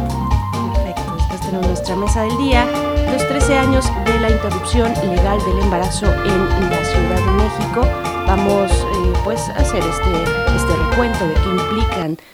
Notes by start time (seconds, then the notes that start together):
Already playing: C2
0.09 F3 A#3 F4 G4 A#5, closed hi-hat, shekere
0.20 C6, high conga, shekere
0.31 G2 A#5, kick, cross-stick, low agogo, shekere
0.42 C6
0.52 F3 A#3 F4 G4 C6, cross-stick, closed hi-hat, low conga, low agogo, shekere
0.64 A#3 F4 G4 A#5, shekere
0.74 F2 F3 C4 D5, muted nylon-string guitar stroke, kick, shekere
0.86 F5, shekere
0.96 C2 F3 C4 D4 A4 A5, cross-stick, closed hi-hat, low agogo, shekere
1.08 D4 D6, muted nylon-string guitar stroke, high conga, low conga, shekere
1.12 C4
1.19 A5, kick, shekere
1.29 cross-stick, low agogo, shekere
1.40 F3 C4 D4 A4 A5, muted nylon-string guitar stroke, closed hi-hat, low conga, shekere
1.52 F5, high conga, shekere
1.63 A#1 F3 C4 D4 A#4 C5, kick, cross-stick, high conga, low agogo, shekere
1.74 D5, high conga
1.85 F3 C4 D4 A#4 A#5, closed hi-hat, shekere
1.97 C6, shekere
2.07 F2 A#5, kick, cross-stick, low agogo, shekere
2.19 C6, shekere
2.29 F3 C4 D4 A#4 C6, closed hi-hat, low conga, low agogo, shekere
2.41 C4 D4 A#4 A#5, shekere
2.51 F2 F3 D4 A4 D5 F5 A5, muted nylon-string guitar stroke, kick, crash, low conga, shekere
2.64 D6, shekere
2.74 F3 C4 D4 A4 D6, cross-stick, closed hi-hat, low conga, low agogo
2.85 D4 A4 D6
2.89 C4
2.96 kick, shekere
3.07 F5, cross-stick, high conga, low agogo
3.17 F2 F3 C4 D4 A4 D5, closed hi-hat, low conga, shekere
3.29 F5, high conga, shekere
3.38 C2 F3 A#3 F4 G4 A#4 C5 A#5, kick, cross-stick, low agogo, shekere
3.51 C6
3.62 G2 F3 A#3 F4 G4 C6, closed hi-hat, high conga, shekere
3.73 C2 A#3 F4 G4 C6, kick
3.84 A#5, kick, cross-stick, low agogo, shekere
3.95 A#3 F4 G4 F5
4.06 C2 A4 A#5, cross-stick, closed hi-hat, low conga, low agogo, shekere
4.17 high conga
4.27 F2 F3 C4 D4 A4 D5 A5, kick, low conga, shekere
4.39 D6, shekere
4.49 F3 C4 D4 A4 D6, cross-stick, closed hi-hat, low conga, low agogo, shekere
4.60 C4 D4 A4 D6
4.72 A5, kick, shekere
4.85 F5, cross-stick, high conga, low agogo
4.94 C2 F3 C4 D4 A4 D5, closed hi-hat, low conga, shekere
5.05 F5, high conga, shekere
5.15 A#1 F3 C4 D4 A#4 C5 A#5, kick, cross-stick, low agogo, shekere
5.29 C6
5.38 F2 F3 C4 D4 A#4 C6, closed hi-hat, high conga, shekere
5.49 A#1 C4 D4 A#4 C6, kick
5.61 A#5, kick, cross-stick, low agogo, shekere
5.73 C4 D4 A#4 D5
5.82 G1, closed hi-hat, low conga, low agogo, shekere
5.94 high conga
6.03 F1 F3 C4 F4 D5 F5 A5, kick, low conga, shekere
6.07 D4 A4
6.17 D6, shekere
6.27 F3 C4 D4 A4 D6, cross-stick, closed hi-hat, low conga, low agogo, shekere
6.39 C4 D4 A4 D6
6.50 A5, kick, shekere
6.59 F5, cross-stick, high conga, low agogo
6.71 F1 C4 D4 A4 D5, muted nylon-string guitar stroke, closed hi-hat, low conga, shekere
6.82 F5, high conga, shekere
6.93 C2 F3 A#3 F4 G4 C5 G5, kick, cross-stick, low agogo, shekere
7.15 G2 F3 A#3 G4 C6, closed hi-hat, high conga, shekere
7.27 C2 A#3 F4 G4 C6, kick
7.39 A#5, kick, cross-stick, low agogo, shekere
7.49 A#3 F4 G4 F5
7.59 C2 F4 A#5, cross-stick, closed hi-hat, low conga, low agogo, shekere
7.71 high conga
7.81 F2 F3 C4 D4 A4 D5 A5, kick, low conga, shekere
7.93 D6, shekere
8.03 F3 C4 D4 A4 D6, cross-stick, closed hi-hat, low conga, low agogo
8.14 C4 D4 A4 D6, shekere
8.25 A5, kick, shekere
8.36 F5, cross-stick, high conga, low agogo
8.47 B1 F3 C4 D4 A4 C5, closed hi-hat, high conga, low conga, shekere
8.59 F5, high conga, shekere
8.70 A#1 F3 C4 D4 A#4 C5 A#5, kick, cross-stick, low agogo, shekere
8.81 C6, shekere
8.91 F2 F3 C4 D4 A#4 C6, closed hi-hat, high conga, shekere
9.03 A#1 C4 D4 A#4, kick, shekere
9.13 A#5, kick, cross-stick, low agogo, shekere
9.25 C4 D4 A#4 D5, shekere
9.35 A#1 A#5, closed hi-hat, low conga, low agogo, shekere
9.47 high conga, shekere
9.57 F1 F3 C4 D4 F4 A4 D5 F5 A5, kick, low conga, shekere
9.69 D6, shekere
9.79 F3 C4 D4 A4 D6, cross-stick, closed hi-hat, low conga, low agogo, shekere
9.90 C4 D4 A4 D6
10.02 A5, kick, shekere
10.14 cross-stick, high conga, low agogo
10.23 A#1 F3 C4 D4 A#4, muted clean electric guitar stroke, muted nylon-string guitar stroke, closed hi-hat, low conga, shekere
10.34 F5, high conga, shekere
10.44 C2 F3 A#3 F4 G4 C5, kick, cross-stick, low agogo, shekere
10.48 C5 A#5
10.57 C6
10.66 G2 F3 A#3 F4 G4 C6, closed hi-hat, high conga, shekere
10.77 C2 A#3 F4 G4 C6
10.81 kick
10.91 C5 A#5, kick, cross-stick, low agogo, shekere
11.00 A#3 F4 G4 F5
11.12 E2 A#5, cross-stick, closed hi-hat, low conga, low agogo, shekere
11.26 high conga
11.33 F2 F3 C4 D4 A4, muted clean electric guitar stroke, kick, low conga, shekere
11.37 A4 D5 A5
11.46 D6
11.56 F3 C4 D4 A4 D6, cross-stick, closed hi-hat, low conga, low agogo, shekere
11.67 C4 D4 A4 D6
11.79 A4 A5, kick, shekere
11.89 F5, cross-stick, low agogo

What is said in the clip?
tema. Perfecto, después tenemos nuestra mesa del día, los 13 años de la interrupción legal del embarazo en la Ciudad de México. Vamos eh, pues a hacer este, este recuento de qué implican